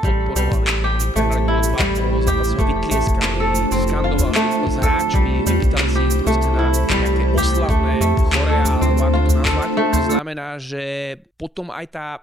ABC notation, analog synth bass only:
X:1
M:4/4
L:1/16
Q:1/4=94
K:Am
V:1 name="Analog synth bass" clef=bass
A,,,2 C,, A,,,4 A,,,4 A,,,4- A,,, | F,,,2 A,,, F,,,4 F,,,4 z4 z | C,,2 E,, C,,4 C,,4 C,,4- C,, | D,,2 F,, D,,4 D,,4- D,, z4 |]